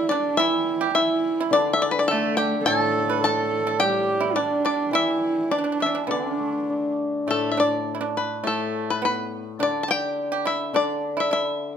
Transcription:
Already playing: hammered dulcimer G3, horsehead fiddle E4
0.09 horsehead fiddle D4, pipa D4, five-string banjo D5
0.37 hammered dulcimer E3, horsehead fiddle E4, pipa E4, five-string banjo E5
0.81 pipa G4
0.94 horsehead fiddle E4, pipa E4, five-string banjo E5
1.40 pipa E4
1.50 hammered dulcimer D3, horsehead fiddle D4, pipa D4, five-string banjo D5
1.73 five-string banjo E5
1.82 five-string banjo D5
1.91 five-string banjo B4
1.99 five-string banjo D5
2.08 horsehead fiddle A3, pipa A3, five-string banjo A4
2.37 pipa G4, five-string banjo G5
2.65 hammered dulcimer A2, horsehead fiddle A4, pipa A4, five-string banjo A5
3.09 pipa B4
3.22 horsehead fiddle A4, pipa A4, five-string banjo A5
3.67 pipa A4
3.79 hammered dulcimer G3, pipa G4, horsehead fiddle G4, five-string banjo G5
4.20 pipa E4
4.36 horsehead fiddle D4, pipa D4, five-string banjo D5
4.65 pipa D4, five-string banjo D5
4.91 hammered dulcimer E3, pipa E4, horsehead fiddle E4, five-string banjo E5
5.51 horsehead fiddle D4, pipa D4, five-string banjo D5
5.58 pipa D4
5.64 pipa D4
5.72 pipa D4
5.80 pipa D4, five-string banjo E5
5.86 pipa D4
5.95 pipa D4
6.07 hammered dulcimer D3, pipa B3, horsehead fiddle D4, five-string banjo D5
6.34 pipa D4
6.39 hammered dulcimer A3
6.70 hammered dulcimer D4
7.27 hammered dulcimer A2, pipa A3, five-string banjo A4
7.51 five-string banjo E5
7.57 pipa D4, five-string banjo D5
7.95 pipa E4
8.01 pipa D4
8.17 five-string banjo B4
8.43 hammered dulcimer A2, pipa A3, five-string banjo A4
8.90 five-string banjo B4
9.02 pipa B3, five-string banjo B4
9.59 hammered dulcimer D3, pipa D4, five-string banjo D5
9.83 five-string banjo A5
9.88 pipa G4, five-string banjo G5
10.32 pipa G4
10.45 pipa E4, five-string banjo E5
10.73 hammered dulcimer D3, pipa D4, five-string banjo D5
11.17 pipa E4, five-string banjo E5
11.31 pipa E4, five-string banjo E5

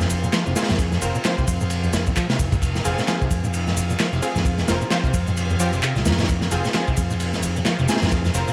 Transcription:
Already playing: fingered electric bass F2, tonewheel organ F3 F4 G#4 C5
0.00 acid bass F2, snare, shaker
0.10 acid bass F1, ride, shaker
0.23 acid bass A#2, shaker
0.32 acid bass F3, snare, clap, ride, shaker
0.46 fingered electric bass F1, acid bass C3, shaker
0.56 synth stab C4 F4 G#4, snare, ride, shaker
0.62 snare, ride
0.69 fingered electric bass F2, acid bass G#2, snare, ride, shaker
0.73 snare, ride
0.78 kick, ride, shaker
0.92 acid bass F2, snare, shaker
1.02 acid bass F1, fingered electric bass F1, synth stab C4 F4 A#4, ride, shaker
1.15 acid bass A#2, shaker
1.25 acid bass F3, synth stab C4 F4 C5, snare, clap, ride, shaker
1.38 acid bass C3, kick, shaker
1.47 fingered electric bass F2, kick, ride, shaker
1.61 acid bass G#2, shaker
1.70 ride, shaker
1.84 acid bass F2, shaker
1.93 acid bass F1, snare, ride, shaker
2.06 acid bass A#2, kick, shaker
2.15 acid bass F3, kick, clap, ride, shaker
2.29 acid bass C3, snare, ride, shaker
2.39 fingered electric bass F1, kick, ride, shaker
2.52 acid bass G#2, kick, ride, shaker
2.62 tonewheel organ F5, kick, ride, shaker
2.75 acid bass F2, snare, shaker
2.85 acid bass F1, fingered electric bass F1, synth stab C4 F4 G#4, ride, shaker
2.98 acid bass A#2, snare, shaker
3.08 acid bass F3, synth stab C4 F4 G#4, snare, clap, ride, shaker
3.21 acid bass C3, kick, shaker
3.31 fingered electric bass F2, kick, ride, shaker
3.44 acid bass G#2, shaker
3.54 ride, shaker
3.67 acid bass F2, snare, shaker
3.77 acid bass F1, ride, shaker
3.90 acid bass A#2, shaker
3.99 acid bass F3, snare, clap, ride, shaker
4.13 fingered electric bass F1, acid bass C3, shaker
4.22 synth stab C4 F4 G#4, ride, shaker
4.36 fingered electric bass F2, acid bass G#2, snare, shaker
4.45 kick, ride, shaker
4.58 acid bass F2, snare, shaker
4.68 acid bass F1, fingered electric bass F1, synth stab C4 F4 A#4, snare, ride, shaker
4.81 acid bass A#2, shaker
4.91 acid bass F3, synth stab C4 F4 C5, snare, clap, ride, shaker
5.04 acid bass C3, kick, shaker
5.14 fingered electric bass F2, kick, ride, shaker
5.27 acid bass G#2, shaker
5.37 ride, shaker
5.50 acid bass F2, shaker
5.59 acid bass F3, synth stab C4 F4 G4, ride, shaker
5.73 fingered electric bass F1, acid bass C3, shaker
5.83 acid bass C3, clap, ride, shaker
5.96 fingered electric bass C2, acid bass A#2, snare, shaker
6.05 acid bass D#2, fingered electric bass F2, snare, ride, shaker
6.11 snare, ride
6.18 acid bass G#2, snare, ride, shaker
6.23 snare, ride
6.29 tonewheel organ C5, kick, ride, shaker
6.41 acid bass F2, snare, shaker
6.51 acid bass F1, fingered electric bass F1, synth stab C4 F4 G#4, ride, shaker
6.65 acid bass A#2, snare, shaker
6.73 acid bass F3, synth stab C4 F4 G#4, snare, clap, ride, shaker
6.87 acid bass C3, kick, shaker
6.97 fingered electric bass F2, kick, ride, shaker
7.10 acid bass G#2, shaker
7.20 ride, shaker
7.33 acid bass F2, snare, shaker
7.43 acid bass F1, ride, shaker
7.56 acid bass A#2, shaker
7.65 acid bass F3, snare, clap, ride, shaker
7.79 fingered electric bass F1, acid bass C3, shaker
7.88 synth stab C4 F4 G#4, snare, ride, shaker
7.95 snare, ride
8.02 fingered electric bass F2, acid bass G#2, snare, ride, shaker
8.07 snare, ride
8.11 kick, ride, shaker
8.25 acid bass F2, snare, shaker
8.34 acid bass F1, fingered electric bass F1, synth stab C4 F4 A#4, ride, shaker
8.48 acid bass A#2, shaker

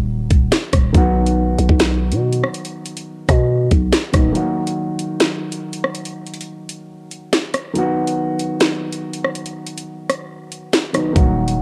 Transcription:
Already playing: 808-style bass D#1, grand piano D#3 F#3 A#3 F#4
0.31 808-style bass D#1, kick, closed hi-hat
0.52 snare, closed hi-hat
0.73 808-style bass D#1, kick, cross-stick, closed hi-hat
0.93 808-style bass B1, grand piano D#3 F#3 B3, kick, closed hi-hat
0.97 grand piano F#4
1.27 closed hi-hat
1.58 808-style bass B1, closed hi-hat
1.69 808-style bass B1, kick
1.80 snare, closed hi-hat
2.12 808-style bass B2, closed hi-hat
2.33 closed hi-hat
2.44 cross-stick
2.54 closed hi-hat
2.65 closed hi-hat
2.86 closed hi-hat
2.97 closed hi-hat
3.29 808-style bass B2, kick, cross-stick, closed hi-hat
3.71 808-style bass B1, kick, closed hi-hat
3.92 snare, closed hi-hat
4.12 808-style bass D#1, grand piano D#3 F#3 B3 D#4, kick, cross-stick, closed hi-hat
4.32 grand piano D#3 F#3 A#3, closed hi-hat
4.37 grand piano F#4
4.67 closed hi-hat
4.99 closed hi-hat
5.20 snare, closed hi-hat
5.52 closed hi-hat
5.73 closed hi-hat
5.84 cross-stick
5.95 closed hi-hat
6.05 closed hi-hat
6.27 closed hi-hat
6.34 closed hi-hat
6.41 closed hi-hat
6.69 closed hi-hat
7.11 closed hi-hat
7.33 snare, closed hi-hat
7.54 cross-stick, closed hi-hat
7.73 grand piano D#3 F#3 B3, closed hi-hat
7.78 grand piano F#4
8.07 closed hi-hat
8.39 closed hi-hat
8.60 snare, closed hi-hat
8.92 closed hi-hat
9.13 closed hi-hat
9.24 cross-stick
9.35 closed hi-hat
9.46 closed hi-hat
9.66 closed hi-hat
9.78 closed hi-hat
10.10 cross-stick, closed hi-hat
10.52 closed hi-hat
10.73 snare, closed hi-hat
10.93 grand piano D#3 F#3 B3 D#4, cross-stick, closed hi-hat
11.13 808-style bass D#1, grand piano D#3 F#3 A#3, kick, closed hi-hat
11.18 grand piano F#4
11.48 closed hi-hat
11.58 808-style bass D#2

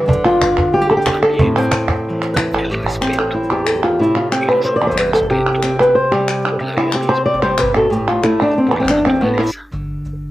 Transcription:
0.08 nylon-string guitar D3, cajon bass
0.25 nylon-string guitar F4
0.41 cajon slap, clap
0.58 cajon bass, cajon slap
0.74 nylon-string guitar G4
0.91 nylon-string guitar A4
0.97 nylon-string guitar G4
1.06 cajon slap, clap
1.22 nylon-string guitar A4
1.39 nylon-string guitar A2 C4 E4, cajon bass
1.56 nylon-string guitar C4
1.71 cajon slap, clap
1.88 cajon bass, cajon slap
2.04 cajon slap
2.20 cajon slap
2.36 nylon-string guitar E4, cajon slap, clap
2.54 nylon-string guitar A4
2.70 nylon-string guitar A2
3.01 nylon-string guitar C4, clap
3.18 nylon-string guitar A4
3.34 nylon-string guitar E4
3.50 nylon-string guitar E2 G4
3.67 nylon-string guitar A4, clap
3.84 nylon-string guitar F4
3.99 nylon-string guitar A2 E4
4.16 nylon-string guitar F4
4.31 nylon-string guitar C4 G4, clap
4.48 nylon-string guitar B4, clap
4.64 nylon-string guitar C5
4.76 nylon-string guitar D5
4.81 nylon-string guitar E2
4.87 nylon-string guitar C5
4.98 nylon-string guitar B4, clap
5.14 nylon-string guitar A4
5.30 nylon-string guitar C3 G4
5.63 nylon-string guitar C4, clap
5.80 nylon-string guitar B4
5.95 nylon-string guitar C5
6.12 nylon-string guitar G3 G4
6.28 clap
6.60 nylon-string guitar C3
6.77 nylon-string guitar E4
6.93 nylon-string guitar C4 G4, clap
7.09 nylon-string guitar C5, clap
7.26 nylon-string guitar D5
7.42 nylon-string guitar G3 C5
7.58 nylon-string guitar C3 B4, clap
7.75 nylon-string guitar B2 A4, clap
7.90 nylon-string guitar A2 A3 G4
8.08 nylon-string guitar F4
8.24 nylon-string guitar A3 E4, clap
8.40 nylon-string guitar D4, clap
8.58 nylon-string guitar C4
8.68 nylon-string guitar E2 B3
8.80 nylon-string guitar C4
8.88 nylon-string guitar D4, clap
9.06 nylon-string guitar C4
9.21 nylon-string guitar A2 B3
9.39 nylon-string guitar E4

